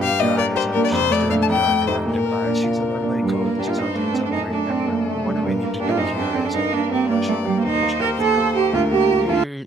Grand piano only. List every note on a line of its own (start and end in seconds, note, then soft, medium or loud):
0.00 0.89 G2 medium
0.00 0.31 G4 medium
0.19 0.49 D4 medium
0.37 0.67 A#4 medium
0.55 0.85 G4 medium
0.75 0.93 D4 medium
0.92 1.47 F2 medium
1.11 1.41 A3 medium
1.30 1.47 D4 medium
1.30 1.47 A4 medium
1.50 2.05 F2 medium
1.68 1.99 A3 soft
1.88 2.05 D#4 soft
1.88 2.05 G4 soft
2.06 3.18 A#2 medium
2.25 2.56 A#4 soft
2.44 2.75 D4 soft
2.63 2.95 F4 soft
2.82 3.14 A#4 soft
3.02 3.22 D4 soft
3.22 3.76 G2 soft
3.40 3.70 A#3 soft
3.59 3.76 D4 soft
3.59 3.76 G4 soft
3.77 4.31 G2 soft
3.95 4.25 A3 soft
4.13 4.30 C4 soft
4.13 4.30 A4 soft
4.31 4.85 F#2 soft
4.50 4.81 A3 soft
4.69 4.99 D4 soft
4.87 5.42 F#2 soft
5.06 5.36 A3 soft
5.26 5.44 D4 soft
5.43 5.97 G2 soft
5.63 5.92 A#3 soft
5.79 5.97 D4 soft
5.79 5.97 G4 soft
5.98 6.52 F#2 soft
6.17 6.46 C4 soft
6.35 6.52 D4 soft
6.35 6.52 A4 soft
6.54 7.08 G2 soft
6.73 7.02 A#3 soft
6.91 7.20 G4 soft
7.09 7.62 G2 soft
7.29 7.57 A#3 soft
7.45 7.64 G4 soft
7.65 8.17 D#2 soft
7.83 8.11 A#3 soft
8.01 8.30 G4 soft
8.18 8.72 D#2 soft
8.37 8.66 A#3 soft
8.56 8.74 G4 soft
8.73 9.27 D2 medium
8.92 9.21 A#3 soft
9.10 9.39 F4 soft
9.29 9.44 D2 soft